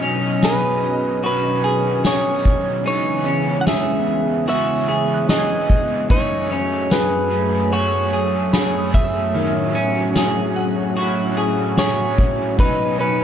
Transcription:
Already playing: B2 F#3 C#4 D#4 D#5 G#5
0.02 C#4
0.43 G#4 B4, snare, ride, tambourine
1.23 D#3 F#3 C#4 F#4 B4, ride
1.28 D#4
1.64 G#4 G#5
2.03 D#3 F#3 C#4 G#4 C#5, snare, tambourine
2.08 D#4
2.45 kick
2.84 C#3 E3 G#3 B3 D#4, ride
2.88 B3 C#4 C#5
2.92 G#4
3.26 C#4
3.61 F#5
3.67 G#4 E5, snare, ride, tambourine
4.46 E3 B3 C#4 F#4 E5, ride
4.51 G#4
4.88 G#4 C#6
5.14 F#6
5.27 E3 B3 C#4 G#4 D#5, snare, ride, tambourine
5.33 G#4
5.39 G#6
5.70 kick
6.09 F#2 C#3 F#3 A3 C#4 D#4 G#4 C#5, kick
6.51 C#4
6.91 G#4 B4, snare, tambourine
7.31 A3 C#4 G#4
7.36 F#3
7.71 F#3 A3 C#4 F#4 C#5, ride
7.76 G#4
8.13 G#4
8.52 F#3 A3 C#4 G#4 B5, snare, ride, tambourine
8.57 G#4
8.79 D#6
8.94 E5, kick
9.04 E6
9.32 A2 D#3 F#3 C#4 F#4, ride
9.38 C#4
9.75 C#4 G#5
10.16 G#4, snare, ride, tambourine
10.56 F#5
10.95 A2 F#3 C#4 F#4, ride
11.01 E4
11.37 G#4
11.76 A2 F#3 C#4 G#4 C#5, snare, ride, tambourine
11.81 E4
12.18 kick
12.56 B2 D#3 F#3 D#4 B4, kick, ride
12.61 F#3 C#4 D#4
12.99 C#4 B4

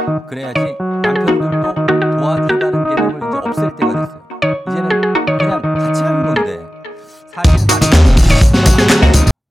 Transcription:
0.07 D#3
0.55 D#3 C#5
0.80 F#3
1.04 G#4
1.16 G#4
1.28 A#3 D#4 F#4
1.40 D#3
1.52 D#3
1.64 D#4
1.76 D#3
1.88 D#3 A#3 D#4 F#4
2.02 F#4
2.37 D#3
2.49 A#3 F#4
2.61 F#4
2.73 D#3
2.85 D#4
2.97 G#3 A#3 D#4 F#4
3.21 A#3
3.33 C#4
3.45 A#3
3.57 D#3
3.82 A#3 D#4 F#4
3.94 D#3
4.42 D#3 C#5
4.67 F#3
4.90 G#4
5.03 G#4
5.15 A#3 D#4 F#4
5.27 D#3 C#5
5.40 D#3 C#5
5.51 D#4
5.64 D#3
5.75 D#3
6.23 D#3
6.36 A#3 G#4
7.44 D#2 D#3, kick, closed hi-hat, tambourine, muted conga
7.57 tambourine
7.69 A#3 D#4 F#4, closed hi-hat, tambourine
7.81 D#3, closed hi-hat, tambourine, muted conga
7.92 D#2, snare, clap, closed hi-hat, tambourine
8.05 D#1, snare, tambourine
8.17 kick, open hi-hat, tambourine
8.30 D#3 C#5, tambourine, muted conga
8.41 kick, closed hi-hat, tambourine
8.53 F#3, snare, tambourine
8.66 kick, closed hi-hat, tambourine, muted conga
8.78 G#4, snare, tambourine
8.90 G#4, snare, clap, closed hi-hat, tambourine
9.02 C#2 A#3 D#4 F#4, snare, tambourine
9.14 C#2 D#3, closed hi-hat, tambourine, muted conga, high conga
9.26 D#1 D#3, tambourine, low conga

